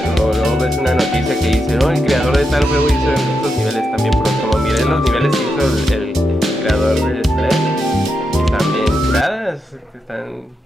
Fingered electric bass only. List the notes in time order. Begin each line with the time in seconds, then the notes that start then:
0.05 E2
0.17 D2
0.32 C2
0.44 D2
0.86 E2
1.13 D2
1.41 E2
1.68 D2
1.81 D3
2.07 D2
2.22 D2
2.49 C2
2.62 C2
2.89 C2
3.16 C3
3.57 A2
3.98 A2
4.25 C3
4.52 D2
4.67 C2
4.79 D2
5.21 D3
5.61 D2
6.15 E2
6.70 D#2
7.25 D#2
7.52 D#3
7.94 G2
8.34 D#2
8.60 D#3
8.87 D2
9.02 C2
9.15 D2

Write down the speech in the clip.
o luego ves una noticia que dice, no, el creador de tal juego hizo estos niveles también pros. Como miré Ah, los sí. niveles que hizo el, el creador de Celeste, están bien curadas, están...